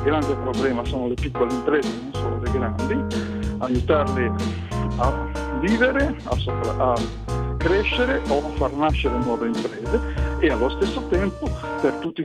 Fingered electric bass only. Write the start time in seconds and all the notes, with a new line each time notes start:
Already playing: G1
1.18 B1
2.14 G1
2.47 F1
3.75 F1
4.07 F2
4.71 B1
5.04 C2
6.32 G1
6.64 G1
6.96 G#1
7.28 B1
7.61 C2
8.89 C2
9.21 C3
9.85 C2
10.18 C2
11.46 D#2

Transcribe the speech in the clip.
grande problema sono le piccole imprese, non solo le grandi, aiutarle a vivere, a, sopra- a crescere o a far nascere nuove imprese e allo stesso tempo per tutti